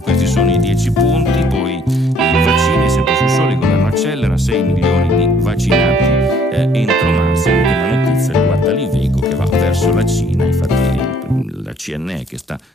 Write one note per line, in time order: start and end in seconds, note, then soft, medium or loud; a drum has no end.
0.07 0.23 F1 medium
0.07 0.27 A3 medium
0.07 0.28 C4 medium
0.07 muted nylon-string guitar stroke medium
0.25 0.50 C2 medium
0.37 0.59 C4 soft
0.37 0.57 F4 medium
0.54 0.66 A1 medium
0.68 0.95 A1 medium
0.96 1.24 B1 medium
0.96 1.17 C4 soft
0.96 1.16 F4 medium
1.25 1.52 C2 medium
1.25 1.45 E3 medium
1.25 1.46 C4 medium
1.25 1.46 E4 medium
1.25 1.47 G4 medium
1.54 1.76 C4 soft
1.54 1.75 E4 soft
1.54 1.74 G4 medium
1.87 2.12 C3 medium
2.15 2.36 C4 soft
2.15 2.33 E4 medium
2.15 2.34 G4 medium
2.21 2.32 G4 medium
2.32 2.68 E2 medium
2.32 2.45 G4 medium
2.32 2.47 B4 medium
2.46 3.01 G4 medium
2.46 3.06 C5 medium
2.73 3.00 C2 medium
2.73 2.94 C4 soft
2.73 2.94 E4 soft
2.73 2.93 G4 soft
3.07 3.48 G4 medium
3.07 3.48 C5 medium
3.20 3.57 C3 medium
3.32 3.53 E4 soft
3.32 3.52 G4 soft
3.62 3.89 G1 medium
3.62 3.82 G3 medium
3.62 3.82 A3 medium
3.62 3.82 D4 medium
3.62 3.82 A4 medium
3.92 4.13 A3 soft
3.92 4.12 D4 soft
3.92 4.11 A4 soft
4.22 4.47 C2 medium
4.52 4.72 A3 soft
4.52 4.72 D4 soft
4.52 4.71 A4 medium
4.67 4.79 G1 medium
4.81 5.06 F1 medium
4.81 5.01 F3 medium
4.81 5.01 C4 medium
4.81 5.01 F4 medium
4.81 5.01 A4 medium
5.09 5.50 A1 medium
5.09 5.30 C4 soft
5.09 5.30 F4 soft
5.09 5.29 A4 medium
5.57 5.93 B1 medium
5.70 5.89 C4 soft
5.70 5.89 F4 soft
5.70 6.85 G4 medium
5.70 5.89 A4 soft
5.70 6.85 D5 loud
6.00 6.25 C2 medium
6.00 6.18 G3 medium
6.00 6.19 C4 medium
6.00 6.19 E4 medium
6.00 6.20 G4 medium
6.29 6.49 C4 soft
6.29 6.49 E4 soft
6.29 6.48 G4 soft
6.57 6.82 C3 medium
6.88 7.08 C4 soft
6.88 7.07 E4 soft
6.88 7.07 G4 soft
6.88 7.43 A4 medium
6.88 7.50 C5 medium
7.03 7.39 E2 medium
7.45 7.71 C2 medium
7.45 7.66 C4 soft
7.45 7.66 E4 soft
7.45 7.61 F4 medium
7.45 7.65 G4 soft
7.45 7.63 A4 medium
7.64 8.04 E4 soft
7.64 8.04 G4 medium
7.91 8.28 C3 medium
8.04 8.25 C4 soft
8.04 8.24 E4 soft
8.04 8.23 G4 soft
8.34 8.60 G1 medium
8.34 8.53 G3 medium
8.34 8.53 A3 medium
8.34 8.54 D4 medium
8.34 8.54 A4 medium
8.62 8.84 A3 soft
8.62 8.83 D4 soft
8.62 8.82 A4 medium
8.93 9.18 C2 medium
9.22 9.43 A3 soft
9.22 9.42 D4 soft
9.22 9.42 A4 medium
9.39 9.51 G1 medium
9.52 9.78 F1 medium
9.52 9.71 F3 medium
9.52 9.71 C4 medium
9.52 9.72 F4 medium
9.52 9.72 A4 medium
9.81 10.21 A1 medium
9.81 10.02 C4 soft
9.81 10.01 F4 soft
9.81 10.01 A4 medium
10.28 10.64 F1 medium
10.39 10.60 C4 soft
10.39 10.59 A4 medium
10.69 10.96 C2 medium
10.69 10.89 G3 medium
10.69 10.89 C4 medium
10.69 10.90 E4 medium
10.69 10.90 G4 medium
10.98 11.19 C4 soft
10.98 11.19 E4 soft
10.98 11.18 G4 medium
11.30 11.44 C3 medium